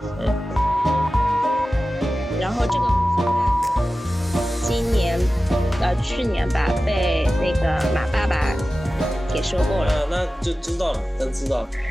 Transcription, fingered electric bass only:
0, 0, Header, 1, 3, 480
1, 0, Start_track
1, 0, Tempo, 582524
1, 218, Time_signature, 4, 2, 24, 8
1, 8237, End_track
2, 0, Start_track
2, 0, Title_t, "Fingered electric bass"
2, 0, Program_c, 0, 33
2, 93, Note_on_c, 0, 31, 77
2, 185, Note_off_c, 0, 31, 0
2, 220, Note_on_c, 0, 32, 102
2, 578, Note_off_c, 0, 32, 0
2, 696, Note_on_c, 0, 39, 78
2, 876, Note_off_c, 0, 39, 0
2, 944, Note_on_c, 0, 44, 79
2, 1121, Note_off_c, 0, 44, 0
2, 1423, Note_on_c, 0, 32, 77
2, 1601, Note_off_c, 0, 32, 0
2, 1662, Note_on_c, 0, 36, 91
2, 1840, Note_off_c, 0, 36, 0
2, 1897, Note_on_c, 0, 33, 75
2, 2076, Note_off_c, 0, 33, 0
2, 2140, Note_on_c, 0, 34, 110
2, 2318, Note_off_c, 0, 34, 0
2, 2383, Note_on_c, 0, 41, 73
2, 2862, Note_off_c, 0, 41, 0
2, 2862, Note_on_c, 0, 38, 83
2, 3039, Note_off_c, 0, 38, 0
2, 3099, Note_on_c, 0, 46, 97
2, 3278, Note_off_c, 0, 46, 0
2, 3333, Note_on_c, 0, 41, 84
2, 3604, Note_off_c, 0, 41, 0
2, 3818, Note_on_c, 0, 34, 84
2, 3907, Note_off_c, 0, 34, 0
2, 3938, Note_on_c, 0, 33, 67
2, 4027, Note_off_c, 0, 33, 0
2, 4057, Note_on_c, 0, 34, 107
2, 4326, Note_off_c, 0, 34, 0
2, 4419, Note_on_c, 0, 41, 80
2, 4508, Note_off_c, 0, 41, 0
2, 4540, Note_on_c, 0, 41, 81
2, 4718, Note_off_c, 0, 41, 0
2, 4780, Note_on_c, 0, 46, 73
2, 4958, Note_off_c, 0, 46, 0
2, 5257, Note_on_c, 0, 34, 77
2, 5436, Note_off_c, 0, 34, 0
2, 5500, Note_on_c, 0, 38, 78
2, 5678, Note_off_c, 0, 38, 0
2, 5738, Note_on_c, 0, 31, 79
2, 5916, Note_off_c, 0, 31, 0
2, 5977, Note_on_c, 0, 32, 87
2, 6155, Note_off_c, 0, 32, 0
2, 6221, Note_on_c, 0, 39, 83
2, 6578, Note_off_c, 0, 39, 0
2, 6702, Note_on_c, 0, 36, 74
2, 6878, Note_off_c, 0, 36, 0
2, 6940, Note_on_c, 0, 44, 84
2, 7117, Note_off_c, 0, 44, 0
2, 7179, Note_on_c, 0, 39, 70
2, 7447, Note_off_c, 0, 39, 0
2, 7655, Note_on_c, 0, 32, 79
2, 7745, Note_off_c, 0, 32, 0
2, 7778, Note_on_c, 0, 31, 75
2, 7866, Note_off_c, 0, 31, 0
2, 7896, Note_on_c, 0, 32, 103
2, 8237, Note_off_c, 0, 32, 0
2, 8237, End_track
3, 0, Start_track
3, 0, Title_t, "Muted fingered electric bass strokes"
3, 1305, Note_on_c, 9, 29, 44
3, 1388, Note_off_c, 9, 29, 0
3, 5138, Note_on_c, 9, 29, 44
3, 5220, Note_off_c, 9, 29, 0
3, 8237, End_track
0, 0, End_of_file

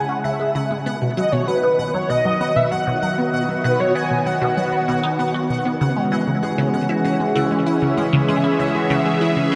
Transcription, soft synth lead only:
0, 0, Header, 1, 2, 480
1, 0, Start_track
1, 0, Key_signature, 4, "minor"
1, 0, Tempo, 618557
1, 667, Time_signature, 4, 2, 24, 8
1, 7411, End_track
2, 0, Start_track
2, 0, Title_t, "Soft synth lead"
2, 0, Program_c, 0, 80
2, 0, Note_on_c, 0, 80, 108
2, 66, Note_on_c, 0, 78, 93
2, 78, Note_off_c, 0, 80, 0
2, 187, Note_on_c, 0, 76, 83
2, 198, Note_off_c, 0, 78, 0
2, 547, Note_off_c, 0, 76, 0
2, 906, Note_on_c, 0, 75, 83
2, 1025, Note_on_c, 0, 73, 82
2, 1036, Note_off_c, 0, 75, 0
2, 1144, Note_on_c, 0, 71, 86
2, 1155, Note_off_c, 0, 73, 0
2, 1503, Note_on_c, 0, 73, 85
2, 1514, Note_off_c, 0, 71, 0
2, 1620, Note_off_c, 0, 73, 0
2, 1625, Note_on_c, 0, 75, 107
2, 1986, Note_on_c, 0, 76, 102
2, 1998, Note_off_c, 0, 75, 0
2, 2106, Note_on_c, 0, 78, 101
2, 2118, Note_off_c, 0, 76, 0
2, 2467, Note_off_c, 0, 78, 0
2, 2828, Note_on_c, 0, 71, 88
2, 2948, Note_on_c, 0, 73, 95
2, 2960, Note_off_c, 0, 71, 0
2, 3067, Note_on_c, 0, 80, 106
2, 3078, Note_off_c, 0, 73, 0
2, 3309, Note_on_c, 0, 78, 101
2, 3320, Note_off_c, 0, 80, 0
2, 4268, Note_off_c, 0, 78, 0
2, 7411, End_track
0, 0, End_of_file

